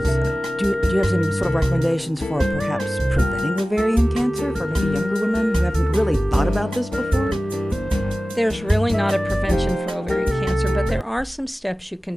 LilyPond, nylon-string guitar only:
\new Staff \with { instrumentName = "Nylon-string guitar" } { \time 4/4 \key c \dorian \tempo 4 = 153 << { <bes e' a'>8 <bes e'>4. <bes e'>4. <bes e' a'>8 | <bes e'>4. <bes e' a'>4. <bes e' a'>4 | <bes f'>4 r8 <bes f' a'>4. <bes f' a'>4 | <bes f'>4 r8 <bes f'>4. <bes f' a'>4 |
<e bes d'>4 r8 <e bes d'>4. <e bes d'>4 | <e bes d'>4 r8 <e bes d'>4 <e bes d'>4. | <a ees' g'>4. <a ees' g'>4. <a ees' g'>4 | } \\ { c2 g,2 | c2 g,2 | g2 d2 | g2 d2 |
g,2 g,2 | g,2 g,2 | f2 c2 | } >> }